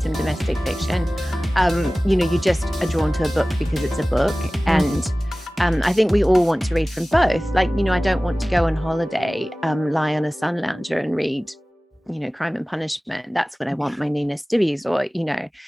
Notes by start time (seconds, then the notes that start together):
Already playing: F3 C4 G4 D5 E5
0.03 A4, closed hi-hat, tambourine
0.14 D2 G3 E4 F4 D5, closed hi-hat, open hi-hat, tambourine, high conga
0.29 closed hi-hat, tambourine, low conga
0.40 D2 G4, kick, snare, closed hi-hat, tambourine
0.54 G3 E4 F4 D5, snare, closed hi-hat, tambourine
0.66 D5, closed hi-hat, open hi-hat, tambourine
0.81 D2, tambourine, high conga, low conga
0.91 G3 E4 F4 C5 D5, kick, closed hi-hat, tambourine
1.07 C5, closed hi-hat, tambourine
1.18 D2 C5, closed hi-hat, open hi-hat, tambourine
1.32 G3 E4 F4 D5, tambourine, high woodblock
1.44 kick, snare, closed hi-hat, tambourine
1.58 C2, closed hi-hat, tambourine, high conga
1.69 C5, closed hi-hat, open hi-hat, tambourine
1.84 G3 E4 F4 C5 D5, snare, tambourine
1.95 D2 C5, kick, closed hi-hat, tambourine
2.10 A4, closed hi-hat, tambourine
2.21 D2 G3 E4 F4 D5, snare, closed hi-hat, open hi-hat, tambourine, high conga, high woodblock
2.36 closed hi-hat, tambourine, low conga
2.47 D2 G4, kick, snare, closed hi-hat, tambourine
2.61 G3 E4 F4 D5, closed hi-hat, tambourine
2.73 D5, closed hi-hat, open hi-hat, tambourine
2.88 D2, tambourine, high conga, low conga
2.98 G3 E4 F4 C5 D5, kick, closed hi-hat, tambourine
3.14 C5, closed hi-hat, tambourine
3.24 D2 C5, open hi-hat, tambourine
3.39 G3 E4 F4 D5, tambourine, high woodblock
3.50 kick, snare, closed hi-hat, tambourine
3.65 C2, closed hi-hat, tambourine, high conga
3.76 C5, snare, closed hi-hat, open hi-hat, tambourine
3.91 G3 E4 F4 C5 D5, tambourine
4.02 D2 C5, kick, closed hi-hat, tambourine
4.17 A4, snare, closed hi-hat, tambourine
4.27 D2 G3 E4 F4 D5, open hi-hat, tambourine, high conga
4.43 closed hi-hat, tambourine, low conga
4.54 D2 G4, kick, snare, closed hi-hat, tambourine
4.68 G3 E4 F4 D5, snare, closed hi-hat, tambourine
4.79 D5, closed hi-hat, open hi-hat, tambourine
4.95 D2, tambourine, high conga, low conga
5.06 kick, closed hi-hat
5.21 closed hi-hat
5.32 snare, closed hi-hat, open hi-hat, high woodblock
5.46 closed hi-hat, high woodblock
5.57 kick, snare, closed hi-hat
5.72 closed hi-hat
5.83 closed hi-hat, open hi-hat
5.98 closed hi-hat
6.09 kick, closed hi-hat
6.24 closed hi-hat
6.35 snare, closed hi-hat, open hi-hat, high woodblock
6.50 closed hi-hat
6.61 kick, snare, closed hi-hat
6.76 closed hi-hat
6.87 closed hi-hat, open hi-hat
7.11 A1 G3 C4 D4 G4 A4 B4 D5, kick
8.42 snare
8.57 kick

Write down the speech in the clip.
some domestic fiction. Um, you know, you just are drawn to a book because it's a book. Mm. And um, I think we all want to read from both. Like, you know, I don't want to go on holiday, um, lie on a sun lounger and read you know crime and punishment that's what i want my nina stibbies or you know